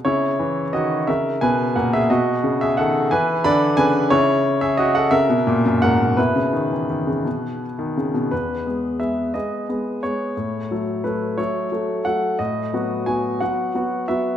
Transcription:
X:1
M:6/8
L:1/16
Q:3/8=59
K:E
V:1 name="Grand piano"
[Ec]4 [Fd]2 [^Ae]2 [Bg]2 [Af] [Ge] | [Fd]3 [Ge] [Af]2 [Bg]2 [=db]2 [Bg]2 | [Ec]3 [Ge] [Fd] [Af] [^Ae]4 [Af]2 | [EB]8- [EB]2 z2 |
B4 e2 d4 c2- | c4 B2 c4 f2 | d4 g2 f4 e2 |]
V:2 name="Grand piano" clef=bass
C,2 E,2 D,2 C,2 B,,2 ^A,,2 | B,,2 C,2 D,2 E,2 =D,2 C,2 | C,6 C, B,, ^A,, F,, G,, A,, | B,, C, D, E, D, C, B,,3 D, C, B,, |
E,,2 [G,B,G]2 [G,B,G]2 [G,B,G]2 [G,B,G]2 [G,B,G]2 | A,,2 [F,A,A]2 [F,A,A]2 [F,A,A]2 [F,A,A]2 [F,A,A]2 | A,,2 [F,B,F]2 [F,B,F]2 [F,B,F]2 [F,B,F]2 [F,B,F]2 |]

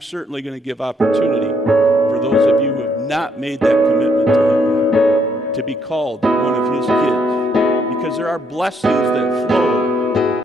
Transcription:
X:1
M:4/4
L:1/8
Q:1/4=92
K:Bmix
V:1 name="Nylon-string guitar"
z3 [B,DGAc]2 [B,DGAc]2 [B,DGAc] | z3 [B,DGAc]2 [B,DGAc]2 [B,DGAc] | z3 [B,EFGd]2 [B,EFGd]2 [B,EFGd] | z3 [B,EFGd]2 [B,EFGd]2 [B,EFGd] |]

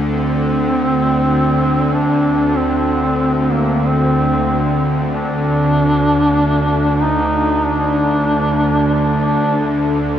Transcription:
X:1
M:4/4
L:1/16
Q:1/4=47
K:Cdor
V:1 name="Duduk"
C6 D2 C3 B, C3 z | D6 E2 D4 D3 z |]
V:2 name="Synth drone" clef=bass
[D,,D,]16- | [D,,D,]16 |]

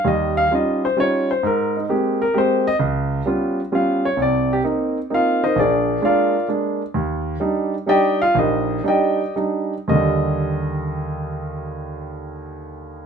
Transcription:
X:1
M:3/4
L:1/8
Q:"Swing" 1/4=131
K:Eb
V:1 name="Grand piano"
e f e c _d c | B E z B c e | z4 f _d | d G z2 [Ff] [EBce] |
[DABd]2 [FBdf]2 z2 | z4 [Gdeg] [Ff] | [EGBe]2 [Gdeg]2 z2 | [E,,D,E,G,e]6- |
[E,,D,E,G,e]6 |]
V:2 name="Grand piano"
[E,,G,]2 [G,_DEF] z [G,DEF] z | A,,2 [A,B,CG] z [A,B,CG] z | _D,,2 [G,_C_DF] z [G,CDF] z | [C,,C,]2 [B,CE] z [B,CE] z |
B,,,2 [A,B,D] z [A,B,D] z | E,,2 [G,DE] z [G,DE] z | B,,,2 [G,DE] z [G,DE] z | z6 |
z6 |]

